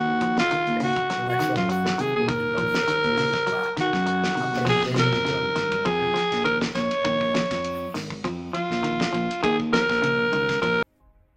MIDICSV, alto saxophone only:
0, 0, Header, 1, 2, 480
1, 0, Start_track
1, 0, Key_signature, -5, "minor"
1, 0, Tempo, 595238
1, 1845, Time_signature, 4, 2, 24, 8
1, 8731, End_track
2, 0, Start_track
2, 0, Title_t, "Alto saxophone"
2, 0, Program_c, 0, 65
2, 0, Note_on_c, 0, 66, 94
2, 276, Note_off_c, 0, 66, 0
2, 318, Note_on_c, 0, 65, 91
2, 633, Note_off_c, 0, 65, 0
2, 675, Note_on_c, 0, 66, 94
2, 1006, Note_off_c, 0, 66, 0
2, 1043, Note_on_c, 0, 66, 84
2, 1254, Note_off_c, 0, 66, 0
2, 1266, Note_on_c, 0, 65, 82
2, 1363, Note_off_c, 0, 65, 0
2, 1380, Note_on_c, 0, 66, 79
2, 1624, Note_on_c, 0, 68, 91
2, 1636, Note_off_c, 0, 66, 0
2, 1739, Note_off_c, 0, 68, 0
2, 1744, Note_on_c, 0, 68, 84
2, 1842, Note_off_c, 0, 68, 0
2, 1850, Note_on_c, 0, 70, 110
2, 3014, Note_off_c, 0, 70, 0
2, 3068, Note_on_c, 0, 66, 84
2, 3743, Note_off_c, 0, 66, 0
2, 3786, Note_on_c, 0, 68, 101
2, 3889, Note_off_c, 0, 68, 0
2, 4028, Note_on_c, 0, 70, 91
2, 4729, Note_on_c, 0, 68, 100
2, 4741, Note_off_c, 0, 70, 0
2, 5196, Note_off_c, 0, 68, 0
2, 5201, Note_on_c, 0, 70, 92
2, 5310, Note_off_c, 0, 70, 0
2, 5444, Note_on_c, 0, 73, 103
2, 6374, Note_off_c, 0, 73, 0
2, 6888, Note_on_c, 0, 65, 83
2, 7576, Note_off_c, 0, 65, 0
2, 7608, Note_on_c, 0, 68, 102
2, 7717, Note_off_c, 0, 68, 0
2, 7847, Note_on_c, 0, 70, 109
2, 8537, Note_off_c, 0, 70, 0
2, 8563, Note_on_c, 0, 70, 104
2, 8731, Note_off_c, 0, 70, 0
2, 8731, End_track
0, 0, End_of_file